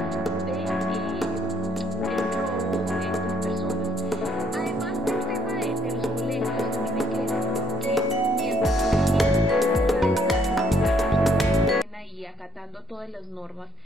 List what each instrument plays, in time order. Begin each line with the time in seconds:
Already playing: analog synth pad F#2 F#3 A3 E4, tine electric piano A3 C#4 E4 F#4 C#5
0.12 cabasa
0.26 high bongo, cabasa
0.40 cabasa
0.53 cabasa
0.63 tine electric piano A3 C#4 E4, cabasa
0.68 tine electric piano F#4 C#5
0.81 high bongo, cabasa
0.94 cabasa
1.09 cabasa
1.22 high bongo, cabasa
1.36 cabasa
1.50 cabasa
1.63 cabasa
1.76 high bongo, cabasa
1.91 cabasa
2.01 tine electric piano A3 C#4 E4, cabasa
2.06 tine electric piano F#4 C#5
2.18 high bongo, cabasa
2.32 cabasa
2.47 cabasa
2.60 cabasa
2.73 high bongo, cabasa
2.83 tine electric piano A3 C#4 E4
2.87 tine electric piano F#4 C#5, cabasa
3.02 cabasa
3.14 high bongo, cabasa
3.29 cabasa
3.42 cabasa
3.57 cabasa
3.70 high bongo, cabasa
3.85 cabasa
3.98 cabasa
4.12 high bongo, cabasa
4.21 analog synth pad B2 C#4 E4, tine electric piano A3 C#4 E4
4.25 tine electric piano F#4 B4, cabasa
4.40 cabasa
4.53 cabasa
4.66 high bongo, cabasa
4.80 cabasa
4.95 cabasa
5.04 tine electric piano A3 C#4 E4, high bongo, cabasa
5.09 tine electric piano F#4 B4
5.22 cabasa
5.35 cabasa
5.49 cabasa
5.62 high bongo, cabasa
5.76 cabasa
5.90 cabasa
6.04 high bongo, cabasa
6.18 cabasa
6.32 cabasa
6.41 tine electric piano A3 C#4 E4, cabasa
6.46 tine electric piano F#4 B4
6.59 high bongo, cabasa
6.73 cabasa
6.87 cabasa
7.00 high bongo, cabasa
7.15 cabasa
7.24 tine electric piano A3 C#4 E4
7.28 tine electric piano F#4 B4, cabasa
7.42 cabasa
7.55 high bongo, cabasa
7.70 cabasa
7.83 vibraphone C#5, cabasa
7.97 high bongo, cabasa
8.10 vibraphone F#5, cabasa
8.25 cabasa
8.38 vibraphone E5, cabasa
8.51 high bongo, cabasa
8.61 tine electric piano A3 C#4 E4, analog synth pad C#4 E4 A4, kick, crash
8.66 analog synth pad F#3, tine electric piano F#4 C#5, cabasa
8.79 closed hi-hat, cabasa
8.93 fretless electric bass F#1, high bongo
9.07 closed hi-hat, cabasa
9.20 vibraphone C#5, finger snap, kick, high bongo, cabasa
9.34 fretless electric bass A1, closed hi-hat, cabasa
9.44 tine electric piano A3 C#4 E4
9.49 tine electric piano F#4 C#5, vibraphone B4
9.62 closed hi-hat, high bongo, cabasa
9.75 kick, cabasa
9.89 closed hi-hat, high bongo, cabasa
10.02 fretless electric bass F#2, vibraphone C#5, low woodblock
10.17 closed hi-hat, cabasa, low woodblock
10.30 vibraphone F#5, finger snap, kick, high bongo, cabasa
10.44 closed hi-hat, cabasa
10.57 vibraphone E5, high bongo
10.71 fretless electric bass F#1, closed hi-hat, cabasa
10.81 tine electric piano A3 C#4 E4, kick
10.86 tine electric piano F#4 C#5, cabasa
10.99 closed hi-hat, high bongo, cabasa
11.12 fretless electric bass F#1
11.26 closed hi-hat, high bongo, cabasa
11.40 vibraphone C#5, finger snap, kick, cabasa
11.54 fretless electric bass A1, closed hi-hat, cabasa
11.64 tine electric piano A3 C#4 E4, high bongo
11.69 tine electric piano F#4 C#5, vibraphone B4